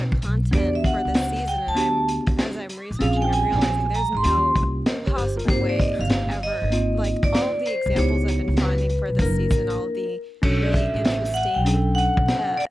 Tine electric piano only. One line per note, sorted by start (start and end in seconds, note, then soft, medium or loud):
0.00 0.14 C4 medium
0.00 0.14 D#4 medium
0.00 0.15 F#4 medium
0.00 0.15 B4 medium
0.51 1.37 B3 medium
0.51 1.38 D4 medium
0.51 1.38 F#4 medium
0.51 1.39 G4 medium
1.75 2.61 B3 medium
1.75 2.61 D4 medium
1.75 2.62 F#4 medium
1.75 2.62 G4 medium
2.99 3.85 C4 medium
2.99 3.85 C#4 medium
2.99 3.86 F4 medium
2.99 3.86 G#4 medium
4.23 5.09 A#3 medium
4.23 5.09 C#4 medium
4.23 4.87 F4 medium
4.23 4.87 G4 medium
4.87 5.06 A#4 medium
4.87 5.06 D#5 medium
5.07 5.16 G4 medium
5.07 5.17 C#5 medium
5.16 5.36 G4 medium
5.16 5.36 C5 medium
5.37 5.67 F4 medium
5.37 5.67 A#4 medium
5.45 6.32 A#3 medium
5.45 6.32 C4 medium
5.45 6.33 D#4 medium
5.45 6.33 G4 medium
6.70 7.56 A#3 medium
6.70 7.57 C4 medium
6.70 7.57 D#4 medium
6.70 7.57 F4 medium
7.95 8.80 B3 medium
7.95 8.81 D#4 medium
7.95 8.81 E4 medium
7.95 8.82 G4 medium
9.19 10.04 A#3 medium
9.19 10.05 D4 medium
9.19 10.05 E4 medium
9.19 10.05 A#4 medium
10.42 11.27 C#4 medium
10.42 11.28 D4 medium
10.42 11.28 F#4 medium
10.42 11.29 A4 medium
11.65 12.52 F#3 medium
11.65 12.51 C#4 medium
11.65 12.51 D4 medium
11.65 11.76 G#4 medium
11.74 12.55 A4 medium